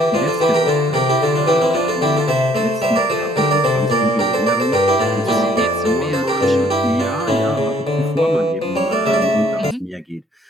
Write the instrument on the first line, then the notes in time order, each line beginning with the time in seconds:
harpsichord
Already playing: E4 G4
0.14 F3 D4 F4
0.27 F4 A4
0.40 E3 E4 G4
0.54 G4 A#4
0.66 D3 F4 A4
0.93 C3 G4 A#4
1.09 E4 G4
1.22 D3 F4 A4
1.36 D4 F4
1.47 E3 E4 G4
1.62 C4 E4
1.74 F3 D4 F4
1.88 F4 A4
2.01 D3 E4 G4
2.17 F4 A4
2.28 C3 C5 E5
2.55 A3 A4 C5
2.82 G3 C5 E5
2.96 A#4 D5
3.10 F3 A4 C5
3.36 D3 G4 A#4
3.51 A#4 D5
3.64 C3 A4 C5
3.90 A#2 A#4 D5
4.19 G4 A#4
4.34 A4 C5
4.47 A#4 D5
4.60 A4 C5
4.72 G2 G4 A#4
4.88 E4 G4
5.00 A2 F4 A4
5.28 A#2 E4 G4
5.56 F2 A4 D5
5.85 F4 A4
6.13 A4 C5
6.28 G4 A#4
6.41 G2 F4 A4
6.70 E4 G4
7.00 D4 F4
7.20 F4
7.27 A2 C#4 E4
7.57 C#3
7.87 D3
8.17 E3
8.62 F3
8.76 G3 C#5
8.91 A3 D5
9.06 C#3 A3 E5
9.13 D5
9.22 E5
9.63 D3 F5